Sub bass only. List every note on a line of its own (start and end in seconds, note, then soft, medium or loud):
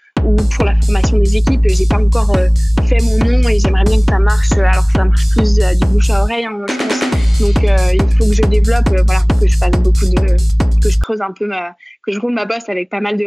0.28 0.38 A1 medium
0.38 0.49 A1 medium
0.50 0.60 A1 medium
0.72 0.81 A1 medium
0.82 0.93 A1 loud
0.93 1.03 A1 medium
1.15 1.25 A1 medium
1.25 1.36 A1 medium
1.37 1.47 A1 medium
1.58 1.68 A1 medium
1.69 1.80 A1 loud
1.80 1.90 A1 medium
2.02 2.12 A1 medium
2.12 2.23 A1 loud
2.24 2.34 A1 medium
2.45 2.55 A1 medium
2.56 2.67 A1 loud
2.67 2.77 A1 medium
2.89 2.99 A1 medium
2.99 3.10 A1 loud
3.11 3.21 A1 medium
3.32 3.42 A1 medium
3.43 3.53 A1 medium
3.54 3.64 A1 medium
3.76 3.86 A1 medium
3.86 3.97 A1 loud
3.98 4.08 A1 medium
4.19 4.29 A1 medium
4.30 4.40 A1 loud
4.41 4.51 A1 medium
4.63 4.73 A1 medium
4.73 4.84 A1 loud
4.85 4.95 A1 medium
5.06 5.16 A1 medium
5.17 5.27 A1 loud
5.28 5.38 A1 medium
5.50 5.60 A1 medium
5.60 5.71 A1 loud
5.71 5.82 A1 medium
5.93 6.03 A1 medium
6.04 6.14 A1 loud
6.15 6.25 A1 medium
7.24 7.33 A1 medium
7.34 7.45 A1 loud
7.45 7.56 A1 medium
7.67 7.77 A1 medium
7.78 7.88 A1 loud
7.89 7.99 A1 medium
8.11 8.20 A1 medium
8.21 8.32 A1 medium
8.32 8.43 A1 medium
8.54 8.64 A1 medium
8.64 8.75 A1 loud
8.76 8.86 A1 medium
8.98 9.07 A1 medium
9.08 9.19 A1 loud
9.19 9.30 A1 medium
9.41 9.51 A1 medium
9.51 9.62 A1 loud
9.63 9.73 A1 medium
9.85 9.94 A1 medium
9.95 10.06 A1 loud
10.06 10.16 A1 medium
10.28 10.38 A1 medium
10.38 10.49 A1 loud
10.50 10.60 A1 medium
10.71 10.81 A1 medium
10.82 10.93 A1 loud
10.93 11.03 A1 medium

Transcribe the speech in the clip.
ou pour la formation des équipes. J'ai pas encore euh, fait mon nom et j'aimerais bien que ça marche. Alors ça marche plus euh, du bouche à oreille, hein, je pense. Donc euh, il faut que je développe, euh, voilà, que je fasse beaucoup de, que je creuse un peu ma, que je roule ma bosse avec pas mal de